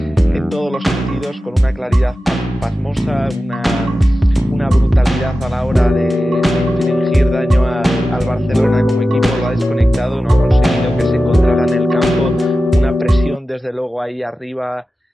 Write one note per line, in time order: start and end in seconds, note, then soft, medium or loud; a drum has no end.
0.00 0.13 D#2 medium
0.00 0.17 F#3 medium
0.00 0.19 A3 soft
0.00 0.19 D4 medium
0.00 0.19 E5 medium
0.17 0.48 E2 loud
0.17 1.18 F#3 medium
0.17 1.18 G3 medium
0.17 1.19 D4 medium
0.17 kick loud
0.17 closed hi-hat medium
0.17 maracas medium
0.52 closed hi-hat medium
0.52 maracas soft
0.74 high woodblock medium
0.85 1.18 B1 loud
0.85 snare loud
0.85 clap medium
0.85 maracas medium
0.90 closed hi-hat medium
1.08 high woodblock medium
1.23 closed hi-hat medium
1.23 maracas soft
1.56 kick medium
1.56 closed hi-hat medium
1.56 maracas medium
1.92 kick medium
1.92 closed hi-hat medium
1.92 high woodblock medium
1.92 maracas medium
2.26 2.57 B1 medium
2.26 snare loud
2.26 clap medium
2.26 closed hi-hat medium
2.26 maracas medium
2.62 2.92 G#1 medium
2.62 closed hi-hat soft
2.62 maracas medium
2.96 3.27 A1 loud
2.96 3.62 C3 medium
2.96 3.63 G3 medium
2.96 3.63 B3 medium
2.96 closed hi-hat medium
2.96 maracas medium
3.30 closed hi-hat medium
3.30 maracas soft
3.53 high woodblock medium
3.65 3.97 A#1 loud
3.65 4.32 E3 medium
3.65 4.32 G3 medium
3.65 4.33 C#4 medium
3.65 snare loud
3.65 clap medium
3.65 maracas medium
3.69 closed hi-hat medium
3.87 high woodblock medium
4.01 kick medium
4.01 closed hi-hat medium
4.01 maracas soft
4.22 kick medium
4.35 4.97 A1 loud
4.35 4.86 C3 medium
4.35 4.86 G3 soft
4.35 4.86 B3 medium
4.35 closed hi-hat medium
4.35 maracas medium
4.71 kick medium
4.71 closed hi-hat medium
4.71 high woodblock medium
4.71 maracas medium
4.92 kick loud
5.05 5.40 G1 medium
5.05 snare loud
5.05 clap medium
5.05 closed hi-hat medium
5.05 maracas medium
5.26 high woodblock soft
5.40 5.71 D#1 medium
5.40 open hi-hat soft
5.40 maracas medium
5.72 6.06 E2 loud
5.72 6.26 E3 loud
5.72 6.27 B3 loud
5.72 6.28 F#4 loud
5.72 kick loud
5.76 6.29 G4 loud
5.76 6.29 D5 loud
5.76 closed hi-hat medium
5.76 maracas medium
6.10 closed hi-hat medium
6.10 maracas soft
6.28 6.76 E3 medium
6.28 6.77 B3 medium
6.28 6.78 F#4 medium
6.28 high woodblock medium
6.33 6.78 G4 medium
6.33 6.79 D5 medium
6.44 6.76 B1 loud
6.44 snare loud
6.44 clap medium
6.44 maracas medium
6.49 closed hi-hat medium
6.67 high woodblock medium
6.78 8.12 E3 medium
6.78 8.13 B3 medium
6.78 8.14 F#4 medium
6.78 closed hi-hat medium
6.78 maracas soft
6.82 8.14 G4 medium
6.82 6.90 C#5 medium
6.90 8.18 D5 medium
7.14 kick medium
7.14 closed hi-hat medium
7.14 maracas medium
7.50 kick medium
7.50 closed hi-hat medium
7.50 high woodblock medium
7.50 maracas medium
7.85 8.15 B1 medium
7.85 snare loud
7.85 clap medium
7.85 closed hi-hat medium
7.85 maracas medium
8.20 8.50 G#1 medium
8.20 closed hi-hat medium
8.20 maracas medium
8.51 8.85 A1 loud
8.51 9.05 A2 loud
8.51 9.06 A3 loud
8.51 9.07 C4 loud
8.51 maracas medium
8.56 9.08 G4 loud
8.56 8.64 A4 loud
8.56 closed hi-hat medium
8.64 9.12 B4 loud
8.89 closed hi-hat medium
8.89 maracas soft
9.08 9.23 A2 medium
9.08 9.24 A3 medium
9.08 9.25 C4 medium
9.08 high woodblock medium
9.14 9.25 G4 medium
9.14 9.26 B4 medium
9.23 9.55 A#1 loud
9.23 snare loud
9.23 clap medium
9.23 maracas medium
9.28 closed hi-hat medium
9.45 high woodblock medium
9.55 9.92 A#2 medium
9.55 9.93 A#3 medium
9.55 9.94 E4 medium
9.60 9.94 G4 medium
9.60 9.95 C#5 medium
9.60 closed hi-hat medium
9.60 maracas soft
9.81 kick medium
9.93 10.55 B1 loud
9.93 closed hi-hat medium
9.93 maracas medium
10.27 10.94 B2 medium
10.27 10.95 B3 medium
10.27 10.96 F#4 medium
10.27 10.50 A5 medium
10.27 kick medium
10.27 high woodblock medium
10.27 maracas medium
10.31 10.97 A4 medium
10.31 10.39 C5 medium
10.31 closed hi-hat medium
10.40 10.97 D5 loud
10.51 10.63 F#5 medium
10.51 kick medium
10.64 10.95 A1 medium
10.64 10.96 E5 medium
10.64 snare loud
10.64 clap medium
10.64 closed hi-hat medium
10.64 maracas medium
10.96 11.30 D#2 medium
10.96 11.30 B2 medium
10.96 11.31 B3 medium
10.96 11.32 F#4 medium
10.96 11.01 D5 medium
11.00 11.33 A4 medium
11.00 11.34 D5 medium
11.00 closed hi-hat medium
11.00 maracas medium
11.30 11.64 E2 loud
11.30 11.85 E3 loud
11.30 11.85 B3 loud
11.30 11.86 F#4 loud
11.30 kick loud
11.30 maracas medium
11.35 11.87 G4 loud
11.35 11.43 C#5 medium
11.35 closed hi-hat medium
11.44 11.91 D5 loud
11.68 closed hi-hat medium
11.68 maracas soft
11.87 12.34 E3 medium
11.87 12.35 B3 medium
11.87 12.36 F#4 medium
11.87 high woodblock medium
11.92 12.37 G4 medium
11.92 12.38 D5 medium
12.02 12.34 B1 loud
12.02 snare loud
12.02 clap medium
12.02 maracas medium
12.07 closed hi-hat medium
12.25 high woodblock medium
12.36 13.36 E3 medium
12.36 13.36 B3 medium
12.36 13.36 F#4 medium
12.36 maracas soft
12.40 13.36 G4 medium
12.40 13.36 D5 medium
12.40 closed hi-hat medium
12.72 kick medium
12.72 closed hi-hat medium
12.72 maracas medium
13.08 kick medium
13.08 closed hi-hat medium
13.08 high woodblock medium
13.08 maracas medium